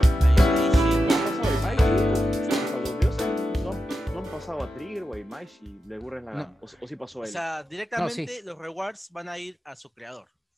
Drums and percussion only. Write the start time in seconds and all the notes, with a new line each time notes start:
0.03 kick, closed hi-hat
0.21 closed hi-hat
0.37 kick, closed hi-hat
0.56 closed hi-hat
0.74 kick, snare, closed hi-hat
0.91 closed hi-hat
1.10 snare, closed hi-hat
1.27 closed hi-hat
1.43 open hi-hat
1.62 closed hi-hat
1.79 kick, closed hi-hat
1.98 closed hi-hat
2.15 closed hi-hat
2.33 closed hi-hat
2.51 snare, closed hi-hat
2.67 closed hi-hat
2.85 closed hi-hat
3.02 kick, closed hi-hat
3.19 closed hi-hat
3.37 closed hi-hat
3.55 kick, snare, closed hi-hat
3.72 closed hi-hat
3.91 snare, closed hi-hat
4.07 kick, closed hi-hat
4.24 open hi-hat
4.43 closed hi-hat
4.60 kick, closed hi-hat
4.79 closed hi-hat
4.96 closed hi-hat
5.13 kick, closed hi-hat
5.31 snare, closed hi-hat
5.47 closed hi-hat
5.66 kick, closed hi-hat
5.83 closed hi-hat
6.01 kick, snare
6.37 high tom
6.72 mid tom
6.90 mid tom
7.07 floor tom
7.25 floor tom